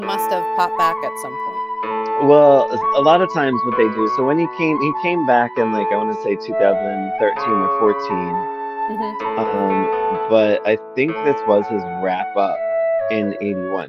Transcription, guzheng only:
0.00 1.81 A2 medium
0.00 0.93 E3 medium
0.00 0.26 B3 soft
0.00 0.49 E4 medium
0.00 0.71 F#4 medium
0.00 0.94 B4 soft
1.83 3.72 A2 medium
3.71 5.58 B2 medium
5.56 7.39 A2 medium
7.36 9.22 C#3 medium
9.20 11.07 A2 medium
9.45 11.35 E3 medium
9.70 11.60 A3 medium
9.92 11.82 B3 soft
10.14 12.05 E4 medium
11.08 13.81 A2 medium

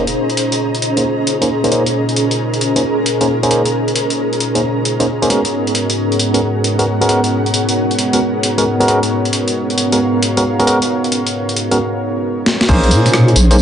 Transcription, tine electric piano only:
0.97 1.02 A#3 medium
0.97 1.02 C#4 medium
0.97 1.02 D#4 medium
0.97 1.02 G#4 medium
0.97 1.02 C5 medium
1.41 1.47 A#3 medium
1.41 1.47 C#4 medium
1.41 1.47 D#4 medium
1.41 1.47 G#4 medium
1.41 1.47 C5 medium
1.64 1.70 A#3 loud
1.64 1.70 C#4 medium
1.64 1.70 D#4 medium
1.64 1.70 G#4 medium
1.64 1.70 C5 loud
1.72 1.82 A#3 medium
1.72 1.82 C#4 medium
1.72 1.82 D#4 medium
1.72 1.82 G#4 medium
1.72 1.82 C5 medium
2.76 2.81 A#3 medium
2.76 2.81 C#4 medium
2.76 2.81 D#4 medium
2.76 2.81 G#4 medium
2.76 2.81 C5 medium
3.21 3.26 A#3 medium
3.21 3.26 C#4 medium
3.21 3.26 D#4 medium
3.21 3.26 G#4 medium
3.21 3.26 C5 medium
3.43 3.49 A#3 medium
3.43 3.49 C#4 medium
3.43 3.49 D#4 medium
3.43 3.49 G#4 medium
3.43 3.49 C5 loud
3.51 3.61 A#3 medium
3.51 3.61 C#4 medium
3.51 3.61 D#4 medium
3.51 3.61 G#4 medium
3.51 3.61 C5 medium
4.55 4.60 A#3 medium
4.55 4.60 C#4 medium
4.55 4.60 D#4 medium
4.55 4.60 G#4 medium
4.55 4.60 C5 medium
5.00 5.05 A#3 medium
5.00 5.05 C#4 medium
5.00 5.05 D#4 medium
5.00 5.05 G#4 medium
5.00 5.05 C5 medium
5.22 5.28 A#3 medium
5.22 5.28 C#4 medium
5.22 5.28 D#4 medium
5.22 5.28 G#4 medium
5.22 5.28 C5 loud
5.30 5.40 G#3 medium
5.30 5.40 B3 medium
5.30 5.40 C#4 medium
5.30 5.40 F#4 medium
5.30 5.40 A#4 medium
6.34 6.39 G#3 medium
6.34 6.39 B3 medium
6.34 6.39 C#4 medium
6.34 6.39 F#4 medium
6.34 6.39 A#4 medium
6.79 6.84 G#3 medium
6.79 6.84 B3 medium
6.79 6.84 C#4 medium
6.79 6.84 F#4 medium
6.79 6.84 A#4 medium
7.01 7.07 G#3 loud
7.01 7.07 B3 medium
7.01 7.07 C#4 medium
7.01 7.07 F#4 medium
7.01 7.07 A#4 loud
7.09 7.19 G#3 medium
7.09 7.19 B3 medium
7.09 7.19 C#4 medium
7.09 7.19 F#4 medium
7.09 7.19 A#4 medium
8.13 8.18 G#3 medium
8.13 8.18 B3 medium
8.13 8.18 C#4 medium
8.13 8.18 F#4 medium
8.13 8.18 A#4 medium
8.58 8.63 G#3 medium
8.58 8.63 B3 medium
8.58 8.63 C#4 medium
8.58 8.63 F#4 medium
8.58 8.63 A#4 medium
8.80 8.86 G#3 medium
8.80 8.86 B3 medium
8.80 8.86 C#4 medium
8.80 8.86 F#4 medium
8.80 8.86 A#4 loud
8.88 8.98 G#3 medium
8.88 8.98 B3 medium
8.88 8.98 C#4 medium
8.88 8.98 F#4 medium
8.88 8.98 A#4 medium
9.92 9.98 G#3 medium
9.92 9.98 B3 medium
9.92 9.98 C#4 medium
9.92 9.98 F#4 medium
9.92 9.98 A#4 medium
10.37 10.42 G#3 medium
10.37 10.42 B3 medium
10.37 10.42 C#4 medium
10.37 10.42 F#4 medium
10.37 10.42 A#4 medium
10.59 10.65 G#3 medium
10.59 10.65 B3 medium
10.59 10.65 C#4 medium
10.59 10.65 F#4 medium
10.59 10.65 A#4 loud
10.67 10.77 G#3 medium
10.67 10.77 B3 medium
10.67 10.77 C#4 medium
10.67 10.77 F#4 medium
10.67 10.77 A#4 medium
11.71 11.77 G#3 medium
11.71 11.77 B3 medium
11.71 11.77 C#4 medium
11.71 11.77 F#4 medium
11.71 11.77 A#4 medium
12.69 13.36 A#3 loud
12.69 13.36 C#4 medium
12.69 13.36 D#4 medium
12.69 13.36 G#4 medium
12.69 13.36 C5 loud
13.51 13.56 A#3 medium
13.51 13.56 C#4 medium
13.51 13.56 D#4 medium
13.51 13.56 G#4 medium
13.51 13.56 C5 medium

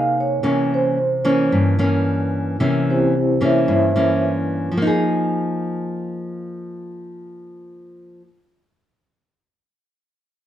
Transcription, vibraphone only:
0.00 0.18 F5 medium
0.20 0.69 C#5 medium
0.74 1.49 C5 medium
2.90 3.39 C4 soft
2.90 3.39 E4 medium
2.90 3.39 G4 medium
2.90 3.39 C5 medium
3.44 3.69 E4 medium
3.44 3.69 C5 medium
3.44 3.69 C#5 medium
3.44 3.69 E5 medium
3.72 4.21 E4 soft
3.72 4.21 C5 soft
3.72 4.21 C#5 soft
3.72 4.21 E5 medium

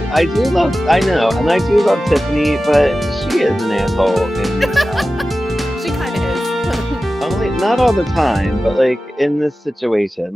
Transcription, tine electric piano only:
0.00 0.42 G3 medium
0.00 0.42 A#3 medium
0.00 0.43 F4 medium
0.00 0.43 A4 medium
0.44 0.53 E3 medium
0.44 1.29 A#3 medium
0.44 1.31 C4 medium
0.44 1.31 G4 medium
0.51 1.28 F3 medium
1.30 2.70 F3 medium
1.30 2.70 A#3 medium
1.30 2.71 D4 medium
1.30 2.71 A5 medium
2.72 3.85 G3 medium
2.72 3.85 A#3 medium
2.72 3.86 F4 medium
2.72 3.86 A4 medium
3.87 4.99 G3 medium
3.87 5.00 A#3 medium
3.87 5.00 F4 medium
3.87 5.00 A4 medium
5.01 5.85 F3 medium
5.01 5.86 A#3 medium
5.01 5.88 C4 medium
5.01 5.88 G4 medium
5.87 7.27 F3 medium
5.87 7.27 A#3 medium
5.87 7.28 D4 medium
5.87 7.28 A5 medium
7.29 8.42 G3 medium
7.29 8.42 C4 medium
7.29 8.43 E4 medium
7.29 8.43 A4 medium
8.45 8.71 G3 medium
8.45 8.71 A#3 medium
8.45 8.71 F4 medium
8.45 8.71 A4 medium

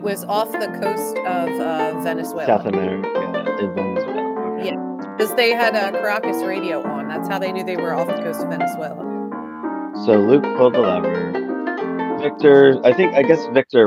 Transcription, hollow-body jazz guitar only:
0.54 0.86 F4 medium
0.85 1.14 A4 medium
1.16 1.48 C5 medium
1.47 1.79 A#4 medium
1.79 2.36 A4 medium
2.73 3.01 G4 medium
3.03 3.14 A#4 medium
3.15 3.32 C5 medium
3.34 3.39 D5 medium
3.46 3.77 C5 medium
3.77 3.94 B4 medium
3.96 4.06 C5 medium
4.08 4.65 A4 medium
5.20 5.51 G4 medium
5.51 5.63 A#4 medium
5.63 5.81 C5 loud
5.82 5.87 D5 loud
5.94 6.23 C5 medium
6.23 6.42 A#4 medium
6.42 6.56 C5 medium
6.56 7.16 A4 medium
7.78 7.97 A#4 medium
7.98 8.03 C5 medium
8.09 8.60 D5 medium
8.60 9.17 F5 medium
10.13 10.44 G4 medium
10.44 10.72 A#4 medium
10.74 10.83 D5 loud
10.83 11.04 D#5 medium
11.04 11.14 C5 medium
11.14 11.35 A#4 medium
11.35 11.66 G4 medium
11.67 11.77 F4 medium
11.77 11.98 G4 medium
11.99 12.27 A4 medium
12.91 13.02 F4 medium
13.03 13.08 A4 medium
13.24 13.51 A#4 loud
13.56 13.59 A4 medium

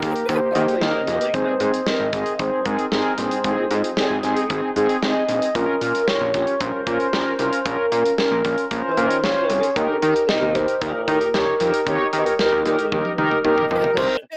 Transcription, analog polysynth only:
0.03 0.23 A#3 medium
0.03 0.23 D#4 medium
0.03 0.23 G4 medium
0.29 0.49 A#3 medium
0.29 0.49 D#4 medium
0.29 0.49 G4 medium
0.55 0.75 A#3 medium
0.55 0.75 D#4 medium
0.55 0.75 G4 loud
0.81 1.02 A#3 loud
0.81 1.02 D#4 medium
0.81 1.02 A#4 loud
1.08 1.28 A#3 medium
1.08 1.28 D#4 medium
1.08 1.28 G4 medium
1.34 1.54 C4 loud
1.34 1.54 D#4 medium
1.34 1.54 G#4 loud
1.60 1.81 C4 medium
1.60 1.81 D#4 medium
1.60 1.81 G#4 medium
1.87 2.07 C4 medium
1.87 2.07 D#4 medium
1.87 2.07 A#4 medium
2.13 2.33 C4 medium
2.13 2.33 D#4 medium
2.13 2.33 G#4 medium
2.39 2.60 C4 medium
2.39 2.60 D#4 medium
2.39 2.60 G#4 medium
2.66 2.86 C4 medium
2.66 2.86 D#4 medium
2.66 2.86 G#4 loud
2.92 3.12 C4 medium
2.92 3.12 D#4 medium
2.92 3.12 G#4 loud
3.18 3.39 C4 medium
3.18 3.39 D#4 medium
3.18 3.39 G#4 medium
3.44 3.65 C4 loud
3.44 3.65 D#4 medium
3.44 3.65 G#4 loud
3.71 3.91 C4 medium
3.71 3.91 D#4 medium
3.71 3.91 F4 medium
3.97 4.17 C4 medium
3.97 4.17 D#4 medium
3.97 4.17 G#4 loud
4.24 4.44 C4 medium
4.24 4.44 D#4 medium
4.24 4.44 G#4 loud
4.50 4.70 C4 medium
4.50 4.70 D#4 medium
4.50 4.70 G#4 loud
4.76 4.96 C4 loud
4.76 4.96 D#4 loud
4.76 4.96 G#4 loud
5.03 5.23 C4 medium
5.03 5.23 D#4 medium
5.03 5.23 G#4 loud
5.29 5.49 C4 medium
5.29 5.49 D#4 medium
5.29 5.49 G#4 medium
5.55 5.75 C#4 medium
5.55 5.75 F4 medium
5.55 5.75 A#4 loud
5.81 6.02 C#4 medium
5.81 6.02 F4 medium
5.81 6.02 A#4 medium
6.08 6.28 C#4 medium
6.08 6.28 F4 medium
6.08 6.28 A#4 medium
6.34 6.54 C#4 medium
6.34 6.54 F4 medium
6.34 6.54 G4 medium
6.61 6.81 C#4 medium
6.61 6.81 F4 medium
6.61 6.81 A#4 medium
6.87 7.07 C#4 medium
6.87 7.07 F4 medium
6.87 7.07 A#4 loud
7.13 7.33 C#4 medium
7.13 7.33 F4 medium
7.13 7.33 A#4 loud
7.39 7.60 C#4 medium
7.39 7.60 F4 medium
7.39 7.60 A#4 loud
7.66 7.86 C#4 loud
7.66 7.86 F4 medium
7.66 7.86 A#4 loud
7.92 8.12 C#4 medium
7.92 8.12 F4 medium
7.92 8.12 A#4 medium
8.18 8.38 C#4 medium
8.18 8.38 F4 medium
8.18 8.38 A#4 medium
8.45 8.65 C#4 medium
8.45 8.65 F4 medium
8.45 8.65 A#4 medium
8.71 8.91 C#4 medium
8.71 8.91 F4 medium
8.71 8.91 A#4 medium
8.97 9.17 C#4 loud
8.97 9.17 F4 medium
8.97 9.17 A#4 loud
9.24 9.44 C#4 medium
9.24 9.44 F4 medium
9.24 9.44 C5 loud
9.50 9.70 C#4 medium
9.50 9.70 F4 medium
9.50 9.70 G#4 medium
9.76 9.96 D#4 loud
9.76 9.96 G4 medium
9.76 9.96 A#4 loud
10.03 10.23 D#4 medium
10.03 10.23 G4 medium
10.03 10.23 A#4 medium
10.29 10.49 D#4 medium
10.29 10.49 G4 medium
10.29 10.49 A#4 medium
10.55 10.75 D#4 medium
10.55 10.75 G4 medium
10.55 10.75 A#4 medium
10.82 11.02 D#4 medium
10.82 11.02 G4 medium
10.82 11.02 A#4 medium
11.08 11.28 D#4 medium
11.08 11.28 G4 medium
11.08 11.28 A#4 loud
11.34 11.54 D#4 medium
11.34 11.54 G4 medium
11.34 11.54 C#5 loud
11.60 11.81 D#4 medium
11.60 11.81 G4 medium
11.60 11.81 A#4 loud
11.87 12.07 D#4 loud
11.87 12.07 G4 loud
11.87 12.07 C#5 loud
12.13 12.33 D#4 medium
12.13 12.33 G4 medium
12.13 12.33 A#4 loud
12.39 12.60 D#4 medium
12.39 12.60 G4 medium
12.39 12.60 A#4 loud
12.66 12.86 D#4 medium
12.66 12.86 G4 medium
12.66 12.86 A#4 loud
12.92 13.12 D#4 medium
12.92 13.12 G4 medium
12.92 13.12 A#4 loud
13.18 13.39 D#4 loud
13.18 13.39 G4 loud
13.18 13.39 A#4 loud
13.45 13.65 D#4 loud
13.45 13.65 G4 loud
13.45 13.65 A#4 loud
13.71 13.91 D#4 medium
13.71 13.91 G4 medium
13.71 13.91 A#4 loud
13.97 14.17 C4 loud
13.97 14.17 D#4 medium
13.97 14.17 A#4 loud

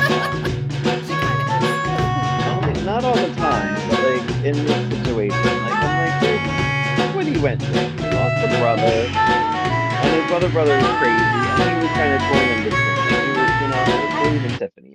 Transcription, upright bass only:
0.07 0.43 F#1 medium
0.45 0.81 A#1 medium
0.83 1.20 C#2 medium
1.22 1.58 A#1 medium
1.60 1.96 F#1 medium
1.99 2.22 A#1 medium
2.22 2.35 F#1 medium
2.36 2.72 A#1 medium
2.75 3.11 C#2 medium
3.13 3.50 C#2 medium
3.51 3.88 F2 medium
3.90 4.26 G#2 medium
4.28 4.64 B1 medium
4.66 5.03 B1 medium
5.05 5.28 D#2 medium
5.29 5.42 B1 medium
5.43 5.79 D#2 medium
5.82 6.18 F#1 medium
6.19 6.56 F#1 medium
6.58 6.94 A#1 medium
6.96 7.32 C#2 medium
7.35 7.71 A#1 medium
7.73 8.09 F#1 medium
8.12 8.35 A#1 medium
8.36 8.49 F#1 medium
8.50 8.86 A#1 medium
8.88 9.24 F#1 medium
9.26 9.63 F#1 medium
9.65 10.01 A#1 medium
10.03 10.39 C#2 medium
10.41 10.77 A#1 medium
10.80 11.16 F#1 medium
11.18 11.41 A#1 medium
11.42 11.55 F#1 medium
11.56 11.92 A#1 medium
11.95 12.31 F#1 loud
12.33 12.69 F#1 medium
12.71 13.07 A#1 medium
13.09 13.46 C#2 medium
13.48 13.84 A#1 medium
13.86 14.22 F#1 medium
14.25 14.48 A#1 medium
14.48 14.60 F#1 medium

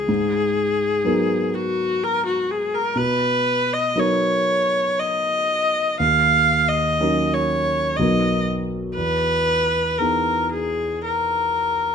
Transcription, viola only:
0.00 1.55 G#4 medium
1.54 2.05 F#4 medium
2.03 2.26 A#4 medium
2.26 2.53 F#4 medium
2.51 2.76 G#4 medium
2.74 2.99 A#4 medium
2.97 3.75 B4 medium
3.73 4.01 D#5 medium
3.99 5.00 C#5 medium
4.99 5.99 D#5 medium
6.00 6.70 F5 medium
6.68 7.35 D#5 medium
7.33 7.98 C#5 medium
7.96 8.45 D#5 medium
8.95 9.99 B4 medium
9.98 10.50 A#4 medium
10.52 11.04 G#4 medium
11.05 11.95 A#4 medium

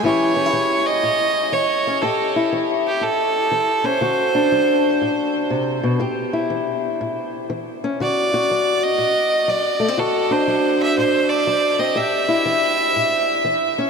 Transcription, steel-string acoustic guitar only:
0.03 0.49 A2 medium
0.03 0.53 E3 medium
0.03 0.35 C#4 medium
0.03 0.36 E4 medium
0.03 2.02 G4 medium
0.36 0.46 C#4 medium
0.46 2.03 E4 medium
0.53 0.99 E3 medium
1.03 1.49 A2 medium
1.52 1.99 E3 medium
1.87 2.01 C#4 medium
2.02 2.49 A2 medium
2.02 4.00 G4 medium
2.36 4.00 E4 medium
2.53 2.99 E3 medium
3.01 3.48 A2 medium
3.51 3.98 E3 medium
3.84 3.99 C#4 medium
4.01 4.48 D3 medium
4.01 6.00 F#4 medium
4.35 5.99 D4 medium
4.52 4.98 F#3 medium
5.02 5.48 A2 medium
5.50 5.83 C3 medium
5.83 6.01 B2 medium
6.00 6.46 A2 medium
6.00 7.97 G4 medium
6.33 7.98 E4 medium
6.50 6.97 E3 medium
7.01 7.47 A2 medium
7.50 7.96 E3 medium
7.84 7.98 C#4 medium
8.00 8.46 D3 medium
8.00 8.33 F#4 medium
8.34 9.97 F#4 medium
8.51 8.96 F#3 medium
8.98 9.45 A2 medium
9.48 9.94 F#3 medium
9.80 9.88 A3 medium
9.88 9.98 C4 medium
9.97 10.44 D3 medium
9.97 11.95 F#4 medium
10.31 11.94 D4 medium
10.48 10.94 F#3 medium
10.98 11.43 A2 medium
11.47 11.93 F#3 medium
11.79 11.94 C4 medium
11.95 12.42 A2 medium
11.95 13.89 G4 medium
12.29 13.89 E4 medium
12.45 12.91 E3 medium
12.96 13.42 A2 medium
13.45 13.89 E3 medium
13.78 13.89 C#4 medium

